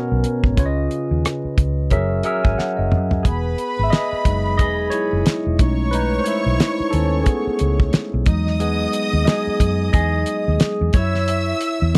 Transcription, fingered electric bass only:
0.12 B1
0.44 G#1
0.58 C#2
1.11 D#2
1.45 muted fingered electric bass stroke
1.58 C#2
1.92 F#1
2.45 G#1
2.79 F#1
2.92 F#2
3.25 E1
3.79 G#1
4.13 muted fingered electric bass stroke
4.26 F#1
4.60 E1
5.13 F#1
5.28 muted fingered electric bass stroke
5.46 E1
5.60 B1
6.46 B1
6.80 muted fingered electric bass stroke
6.93 D#2
7.47 muted fingered electric bass stroke
7.61 C#2
7.94 muted fingered electric bass stroke
8.14 B1
8.27 E2
9.13 D#2
9.47 muted fingered electric bass stroke
9.61 F#2
9.94 E2
10.48 D#2
10.81 E2
10.94 F#2
11.82 E2

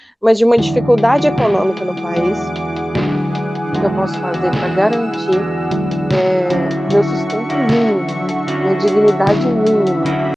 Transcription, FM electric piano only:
0.57 D3 F#3 G#3 E4
2.94 D3 F#3 G#3 D4
3.72 D3 F#3 G#3 E4
5.70 D3 F#3 G#3 E4
6.50 D3 F#3 C#4 E4
6.89 D3 F#3 C#4 E4
9.26 D3 F#3 C#4 E4
10.04 D3 F#3 C#4 E4

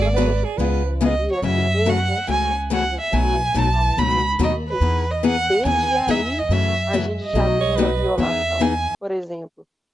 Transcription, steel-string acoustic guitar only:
0.17 D3 F#3 B3 F#4 G#4
0.59 C#3 G#3 B3 F4 G#4
1.01 C#3 G#3 B3 F4 G#4
1.43 C#3 E3 A3 C#4 F#4
1.86 C#3 E3 A3 C#4 F#4
2.27 C#3 E3 A3 C#4 F#4
2.70 C#3 E3 A3 C#4 F#4
3.13 B2 F#3 A3 D#4 F#4
3.54 B2 F#3 A3 D#4 F#4
3.98 B2 F#3 A3 D#4 F#4
4.39 B2 F#3 A3 D#4 F#4
4.81 E3 B3 D#4 G#4
5.23 E3 B3 D#4 G#4
5.65 E3 B3 D#4 G#4
6.08 E3 B3 D#4 G#4
6.50 C#3 E3 A3 C#4 F#4
6.93 C#3 E3 A3 C#4 F#4
7.35 B2 F#3 A3 D#4 F#4
7.78 B2 F#3 A3 D#4 F#4
8.18 E3 B3 D#4 G#4
8.60 E3 B3 D#4 G#4

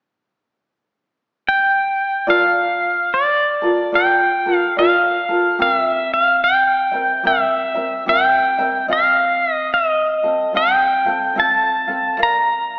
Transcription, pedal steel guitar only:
1.49 G5
2.30 F5
3.14 D5
3.95 G5
4.56 F5
4.79 F5
5.62 F5
5.75 E5
6.14 F5
6.44 G5
7.27 E5
8.09 G5
8.93 F5
9.53 D#5
9.74 D#5
10.57 G5
11.40 A5
12.23 A#5

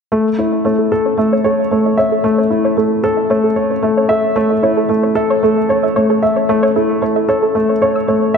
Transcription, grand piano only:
0.12 A3
0.38 E4
0.65 A3
0.92 A4
1.18 A3
1.44 C#5
1.71 A3
1.98 E5
2.24 A3
2.50 E4
2.77 A3
3.04 A4
3.30 A3
3.56 C#5
3.83 A3
4.09 E5
4.36 A3
4.63 E4
4.89 A3
5.15 A4
5.43 A3
5.69 C#5
5.96 A3
6.23 E5
6.49 A3
6.76 E4
7.02 A3
7.29 A4
7.55 A3
7.82 C#5
8.08 A3

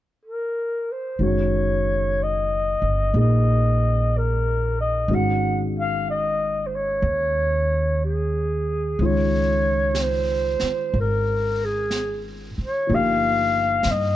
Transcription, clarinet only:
0.25 A#4
0.92 C5
1.24 C#5
2.23 D#5
3.19 D#5
4.18 A#4
4.80 D#5
5.14 F#5
5.79 F5
6.10 D#5
6.66 C5
6.75 C#5
8.05 G#4
9.05 C#5
10.01 C5
11.00 A#4
11.65 G#4
12.64 C#5
12.94 F5
13.91 D#5

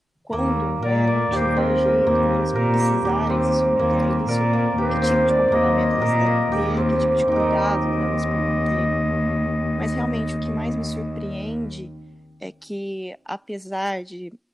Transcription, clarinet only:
0.84 D5
1.36 C5
1.59 A#4
1.86 A#4
2.10 G4
4.30 D5
4.81 C5
5.30 D5
5.55 D#5
7.28 D#5

